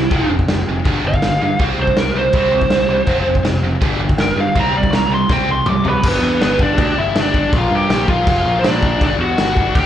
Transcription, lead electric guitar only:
Already playing: E4
1.08 F5
1.82 C5
2.00 A#4
2.18 C5
2.38 C5
4.21 A#4
4.40 F5
4.60 A#5
4.77 D5
4.95 A#5
5.14 C6
5.33 G5
5.51 C6
5.69 D6
5.88 B3 B4 B5
6.42 B3 B4
6.61 D4 D5
6.98 E4 E5
7.19 D4 D5
7.56 F4 F5
7.75 G4 G5
8.08 F4 F5
8.59 C5
8.68 D4 D5
9.04 D4 D5
9.21 F#4 F#5
9.75 G4
9.79 G5

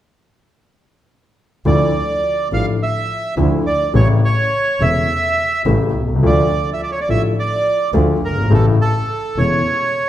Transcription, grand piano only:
1.66 D2 D3 F3 A3 E4
2.52 A1 A2 D3 F3 A3 E4
3.37 D2 D3 F3 A3 E4
3.94 A1 A2 C#3 E3 A3 E4
4.80 E1 E2 C#3 E3 A3 E4
5.66 A1 A2 C#3 E3 A3 E4
6.01 B1
6.08 C2
6.15 C#2
6.23 D2 D3 F3 A3 F4
7.09 A1 A2 D3 F3 A3 F4
7.94 D2 D3 F3 A3 F4
8.29 F#1
8.37 G1
8.43 G#1
8.50 A1 A2 C#3 E3 A3 E4
9.37 E1 E2 C#3 E3 A3 E4

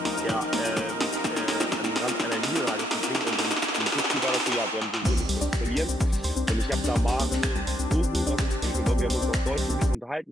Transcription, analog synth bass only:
0.05 D#2
0.17 D#2
0.41 A#1
0.53 D#2
0.65 D#2
0.89 D#2
1.00 D#2
1.13 D#2
1.36 D#2
1.48 D#2
1.60 D#2
1.84 D#2
1.96 D#2
2.08 D#2
2.32 A#1
2.43 D#2
2.56 D#2
2.79 D#2
2.91 D#2
3.03 D#2
3.27 D#2
3.39 D#2
3.51 D#2
3.75 D#2
3.86 D#2
3.98 D#2
4.22 D#1
4.34 D#2
4.46 D#2
5.17 C2
5.29 C2
5.41 C2
5.65 C2
5.77 C2
5.89 C2
6.13 G1
6.24 D2
6.37 C2
6.60 G1
6.72 C2
6.84 D2
7.08 C2
7.20 C2
7.32 C2
7.56 C2
7.67 C2
7.79 C2
8.03 G1
8.15 D2
8.27 C2
8.51 G1
8.62 C2
8.75 D2
8.98 C2
9.10 C2
9.22 C2
9.46 C2
9.58 C2
9.70 C2

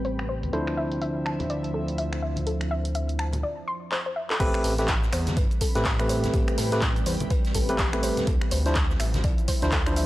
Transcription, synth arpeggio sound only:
0.05 C5
0.29 C5
0.53 A4
0.77 E5
1.02 E5
1.26 A5
1.50 D5
1.74 A4
1.98 E5
2.22 E5
2.47 A4
2.71 E5
2.95 E5
3.19 A5
3.43 D5
3.68 C6
3.92 C5
4.06 C5
4.16 E5
4.30 A4
4.40 G4
4.64 A4
4.88 G5
5.13 C5
5.37 B4
5.61 A4
5.85 G4
6.10 C5
6.34 G4
6.58 A4
6.82 G5
7.06 C5
7.31 B4
7.55 A4
7.79 G4
8.03 C5
8.27 A4
8.52 C5
8.76 A5
9.00 E5
9.24 D5
9.48 C5
9.73 A4
9.97 E5

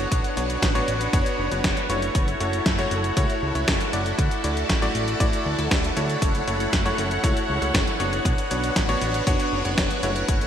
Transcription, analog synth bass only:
0.12 B1
0.37 B1
0.62 A1
0.88 A1
1.13 F#1
1.39 F#1
1.51 F#1
1.64 F#1
1.89 F#1
2.15 F#1
2.40 F#1
2.66 F#1
2.91 F#1
3.17 C#2
3.42 C#2
3.55 C#2
3.68 F#1
3.93 F#1
4.19 D2
4.44 D2
4.69 A1
4.95 A1
5.20 A1
5.46 D2
5.59 D2
5.71 D2
5.97 D2
6.22 F#1
6.48 F#1
6.73 F#1
6.98 F#1
7.24 C#2
7.49 C#2
7.62 C#2
7.75 F#1
8.00 F#1
8.25 B1
8.51 B1
8.76 A1
9.02 A1
9.27 F#1
9.52 F#1
9.65 F#1
9.78 F#1
10.03 F#1
10.29 F#1

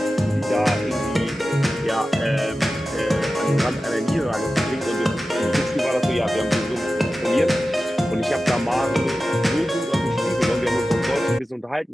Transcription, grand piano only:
0.18 C4 D#4 G#4 C5
0.42 C4 D#4 G#4 C5
0.66 C4 D#4 G#4 C5
0.91 C#4 E4 G#4 C#5
1.39 C#4 E4 G#4 A#4
1.64 C#4 E4 G#4 C#5
1.88 C#4 E4 G#4 A#4
2.12 C#4 E4 G#4 C5
2.37 C#4 E4 G#4 C#5
2.61 C#4 E4 G#4 C#5
2.86 C#4 E4 G#4 C5
3.10 C#4 E4 G#4 C#5
3.35 C#4 E4 G#4 C#5
3.59 C#4 E4 G#4 C#5
3.83 C#4 E4 G#4 C#5
4.08 C#4 E4 G#4 C#5
4.32 C#4 E4 G#4 C5
4.56 C#4 E4 G#4 C#5
4.81 C4 F4 G#4 C5
5.29 C4 F4 G#4 D#5
5.54 C4 F4 G#4 C5
5.78 C4 F4 G#4 C5
6.03 C4 F4 G#4 C5
6.27 C4 F4 G#4 C5
6.52 C4 F4 G#4 C5
6.76 C4 F4 G#4 C5
7.00 C4 F4 G#4 C5
7.25 C4 F4 G#4 C5
7.49 C4 F4 G#4 C5
7.74 C4 F4 G#4 C5
7.98 C4 F4 G#4 C5
8.22 C4 F4 G#4 C5
8.47 C4 F4 G#4 C5
8.71 C#4 F4 A#4 C5
9.20 C#4 F4 A#4 C5
9.44 C#4 F4 A#4 C5
9.69 C#4 F4 A#4 C#5
9.93 C#4 F4 A#4 C5
10.17 C#4 F4 A#4 C5
10.42 C#4 F4 A#4 C5
10.66 C#4 F4 A#4 C5
10.91 C#4 F4 A#4 C5
11.15 C#4 F4 A#4 C5

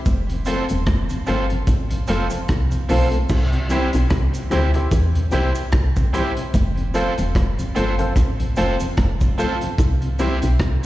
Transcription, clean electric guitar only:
0.46 C4 F4 A4 C5
1.27 C4 F4 A4 C5
2.08 C4 F4 A4 C5
2.30 muted clean electric guitar stroke
2.89 C4 F4 A4 C5
3.70 C4 E4 G4 C5
4.51 C4 E4 G4 C5
4.74 muted clean electric guitar stroke
5.33 C4 E4 G4 C5
6.13 C4 E4 G4 C5
6.94 C4 F4 A4 C5
7.75 C4 F4 A4 C5
7.99 muted clean electric guitar stroke
8.57 C4 F4 A4 C5
9.38 C4 F4 A4 C5
10.19 C4 E4 G4 C5

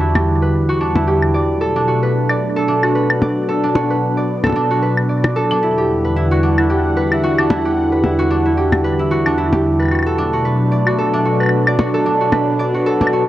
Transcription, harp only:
Already playing: D4 F#4 B4
0.00 E4
0.15 G4
0.42 B4
0.69 F#4
0.81 D4
0.96 E4
1.07 G4
1.34 D5
1.61 A4
1.76 D4
1.88 F#4
2.03 B4
2.30 D5
2.56 A4
2.68 D4
2.83 F#4
2.95 B4
3.22 D5
3.48 A4
3.63 D4
3.75 F#4
3.90 B4
4.17 D5
4.44 A4
4.56 D4
4.71 F#4
4.82 B4
5.09 D5
5.36 A4
5.51 D4
5.63 E4
5.78 G4
6.05 B4
6.16 E4
6.31 F#4
6.43 D4
6.58 E4
6.70 G4
6.97 B4
7.12 E4
7.23 F#4
7.38 D4
7.50 E4
7.65 G4
7.92 B4
8.04 E4
8.19 F#4
8.31 D4
8.46 E4
8.57 G4
8.84 B4
8.99 E4
9.11 F#4
9.26 D4
9.38 E4
9.53 G4
9.80 B4
9.91 F#4
10.06 A4
10.18 D4
10.33 F#4
10.45 B4
10.72 D5
10.87 F#4
10.98 A4
11.13 D4
11.25 F#4
11.40 B4
11.67 D5
11.79 F#4
11.94 A4
12.06 D4
12.21 F#4
12.32 B4
12.59 D5
12.74 F#4
12.86 A4
13.01 D4
13.13 F#4

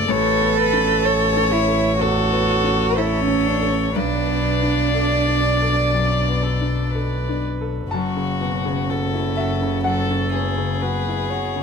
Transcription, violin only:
Already playing: D5
0.10 C#5
0.60 B4
1.06 C#5
2.01 A4
2.98 C#5
3.96 D5
7.93 F#4
8.90 A4
9.84 A4
10.35 G#4

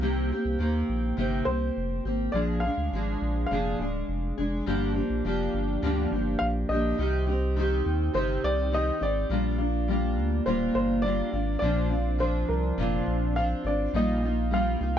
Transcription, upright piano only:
1.45 C5
2.32 D5
2.60 F5
3.47 F5
6.39 F5
6.69 D#5
8.15 C5
8.44 D5
8.74 D#5
9.03 D5
10.46 C5
10.75 C5
11.02 D5
11.59 D5
12.20 C5
12.49 A#4
13.36 F5
13.67 D5
13.96 D#5
14.54 F5

